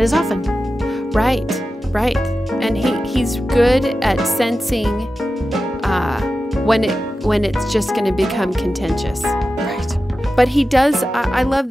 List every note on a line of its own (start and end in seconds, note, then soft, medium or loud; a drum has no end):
0.00 0.12 G#1 medium
0.00 0.26 G#3 medium
0.00 0.27 A#3 soft
0.00 0.12 C#4 medium
0.00 0.27 D#4 medium
0.00 2.17 F#4 medium
0.00 0.15 A#4 medium
0.00 1.15 C#5 loud
0.11 0.34 D#4 medium
0.11 0.34 G#4 medium
0.11 0.47 G#4 medium
0.11 0.35 A#4 medium
0.11 finger snap medium
0.11 snare loud
0.11 closed hi-hat medium
0.16 0.46 C#4 medium
0.35 muted fingered electric bass stroke soft
0.44 0.76 A#1 medium
0.44 kick medium
0.44 closed hi-hat medium
0.48 0.80 B3 medium
0.48 0.82 G#4 medium
0.64 closed hi-hat soft
0.79 0.96 A#4 medium
0.79 kick medium
0.79 closed hi-hat medium
0.84 0.98 C#4 medium
1.11 1.44 G#1 medium
1.11 1.78 C#5 medium
1.11 kick medium
1.11 closed hi-hat medium
1.17 1.79 F4 medium
1.49 1.69 D#4 medium
1.49 1.70 G#4 medium
1.49 1.70 A#4 medium
1.49 finger snap medium
1.49 snare loud
1.49 closed hi-hat medium
1.82 2.12 F1 medium
1.82 closed hi-hat medium
1.98 closed hi-hat soft
2.14 2.44 F#1 loud
2.14 2.48 E4 medium
2.14 2.50 C#5 loud
2.14 kick loud
2.14 closed hi-hat medium
2.46 2.84 A#4 medium
2.46 closed hi-hat medium
2.50 4.82 G#3 medium
2.50 3.17 A#3 medium
2.50 2.82 C#4 medium
2.50 3.84 E4 medium
2.67 2.81 A#1 medium
2.67 closed hi-hat soft
2.82 3.15 C#4 medium
2.82 3.05 E4 medium
2.82 3.14 G#4 medium
2.82 3.05 G#4 medium
2.82 3.05 A#4 medium
2.82 finger snap medium
2.82 snare loud
2.82 closed hi-hat medium
3.04 muted fingered electric bass stroke soft
3.13 3.45 A#1 medium
3.13 3.51 F#4 medium
3.13 kick medium
3.13 closed hi-hat medium
3.18 3.48 A#3 medium
3.35 closed hi-hat soft
3.49 3.80 F#1 loud
3.49 3.76 C#4 medium
3.49 3.78 A#4 medium
3.49 kick medium
3.49 closed hi-hat medium
3.68 kick medium
3.77 3.83 C5 medium
3.82 4.16 E4 medium
3.82 4.16 C#5 medium
3.82 closed hi-hat medium
4.03 4.16 F#1 medium
4.03 closed hi-hat soft
4.17 4.39 E4 medium
4.17 4.67 E4 medium
4.17 4.39 G#4 medium
4.17 4.40 A#4 medium
4.17 4.66 C#5 loud
4.17 finger snap medium
4.17 snare loud
4.17 closed hi-hat medium
4.52 closed hi-hat soft
4.67 kick medium
4.67 closed hi-hat soft
4.84 5.14 B1 medium
4.84 5.17 D#4 medium
4.84 5.20 B4 medium
4.84 kick loud
4.84 closed hi-hat medium
5.16 6.16 A#3 medium
5.16 5.50 A#4 medium
5.16 closed hi-hat medium
5.20 5.51 C#4 medium
5.20 6.17 D#4 medium
5.36 closed hi-hat soft
5.40 5.52 C#2 medium
5.51 5.85 B3 medium
5.51 5.74 C#4 medium
5.51 5.74 D#4 medium
5.51 5.87 G#4 medium
5.51 5.75 A#4 medium
5.51 finger snap medium
5.51 snare loud
5.51 closed hi-hat medium
5.74 muted fingered electric bass stroke soft
5.83 kick medium
5.83 closed hi-hat medium
5.87 6.15 D#2 medium
5.87 6.19 B3 medium
5.87 6.22 G#4 medium
6.18 6.55 A#4 medium
6.18 kick medium
6.18 closed hi-hat medium
6.23 6.53 C#4 medium
6.51 6.83 C#2 medium
6.51 kick medium
6.51 closed hi-hat medium
6.55 6.85 A#3 soft
6.55 6.85 C#4 soft
6.55 6.85 D#4 medium
6.55 7.18 F4 medium
6.55 7.18 C#5 medium
6.72 closed hi-hat soft
6.87 7.08 C#4 medium
6.87 7.09 D#4 medium
6.87 7.09 A#4 medium
6.87 finger snap medium
6.87 snare loud
6.87 closed hi-hat medium
7.21 7.55 G1 medium
7.21 closed hi-hat medium
7.53 7.84 G#1 loud
7.53 8.86 G#3 medium
7.53 7.90 B3 medium
7.53 7.90 B4 loud
7.53 kick loud
7.53 closed hi-hat medium
7.58 7.87 D#4 medium
7.58 8.87 F4 medium
7.86 8.58 G#4 loud
7.86 closed hi-hat medium
7.91 8.53 B3 medium
8.10 8.21 B1 medium
8.20 8.44 B3 medium
8.20 8.44 F4 medium
8.20 8.44 A#4 medium
8.20 finger snap loud
8.20 snare loud
8.20 closed hi-hat medium
8.44 muted fingered electric bass stroke soft
8.52 8.90 A#4 medium
8.52 kick medium
8.52 closed hi-hat medium
8.56 8.85 B1 medium
8.56 8.88 C#4 medium
8.88 9.06 C#2 loud
8.88 9.24 B3 medium
8.88 9.87 D#4 medium
8.88 9.88 F4 medium
8.88 9.23 G#4 medium
8.88 kick medium
8.88 closed hi-hat medium
9.07 9.21 C#2 medium
9.07 kick medium
9.21 9.40 D#4 medium
9.21 9.40 F4 medium
9.21 10.21 G#4 medium
9.21 closed hi-hat medium
9.25 9.41 B1 medium
9.25 10.15 B3 medium
9.25 9.41 B4 medium
9.42 9.55 C#2 medium
9.42 kick loud
9.42 closed hi-hat soft
9.57 9.79 D#4 medium
9.57 9.79 F4 medium
9.57 9.79 B4 medium
9.57 snare medium
9.78 9.90 D#2 medium
9.78 snare medium
9.91 10.12 F#1 medium
9.91 mid tom medium
10.10 10.23 G1 medium
10.10 floor tom medium
10.19 10.24 A#4 medium
10.24 10.70 G#1 medium
10.24 10.89 D#4 medium
10.24 10.94 B4 medium
10.24 kick loud
10.24 closed hi-hat medium
10.56 closed hi-hat medium
10.76 kick medium
10.76 closed hi-hat soft
10.91 11.14 B3 medium
10.91 11.14 F#4 medium
10.91 11.24 F#4 medium
10.91 11.14 A#4 medium
10.91 11.27 C#5 medium
10.91 finger snap medium
10.91 snare loud
10.91 closed hi-hat medium
11.23 11.55 B1 medium
11.23 11.57 F#3 medium
11.23 kick medium
11.23 closed hi-hat medium
11.27 11.57 B3 medium
11.27 11.57 D#4 medium
11.27 11.57 A#4 soft
11.27 11.57 B4 medium
11.43 kick medium